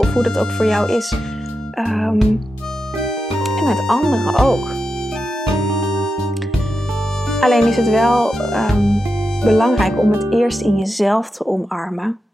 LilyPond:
<<
  \new Staff \with { instrumentName = "Harmonica" } { \time 6/8 \key g \minor \tempo 4. = 55 f''2~ f''8 r8 | r8 ees''8 g''8 bes''4 a''8 | g''4 a''8 bes''4 r8 | d''4. g''4 f''8 |
g''2 r4 | }
  \new Staff \with { instrumentName = "Clean electric guitar" } { \time 6/8 \key g \minor r2. | r4 g'16 bes'16 c''4 f'8~ | f'4. ees'16 g'16 g'4~ | g'8 a'2~ a'8 |
r8 f'4. g'4 | }
  \new Staff \with { instrumentName = "Clean electric guitar" } { \time 6/8 \key g \minor << { r2. | r4 ees'8 g'4. | r4 ees'8 g'4. | r4 d'8 g'4. |
r4 d'8 g'4. | } \\ { r2. | c4 r8 g4 r8 | c4 r8 g4 r8 | g,4 r8 g4 r8 |
g,4 r8 g4 r8 | } >> }
  \new Staff \with { instrumentName = "Fingered electric bass" } { \clef bass \time 6/8 \key g \minor g,4. d,4 g,8 | c,4. g,4 g,8 | c,4. g,4 g,8 | g,,4. d,4 d,8 |
g,,4. d,4 d,8 | }
  \new DrumStaff \with { instrumentName = "Drums" } \drummode { \time 6/8 <hh bd>8 hh8 hh8 <hh bd ss>8 hh8 hh8 | <hh bd>8 hh8 hh8 <hh ss>8 hh8 hh8 | <hh bd>8 hh8 hh8 <hh bd ss>8 hh8 hh8 | <hh bd>8 hh8 hh8 <hh ss>8 hh8 hh8 |
<hh bd>8 hh8 hh8 <hh bd ss>8 hh8 hh8 | }
>>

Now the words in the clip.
Of hoe dat ook voor jou is. Um, en met anderen ook. Alleen is het wel um, belangrijk om het eerst in jezelf te omarmen.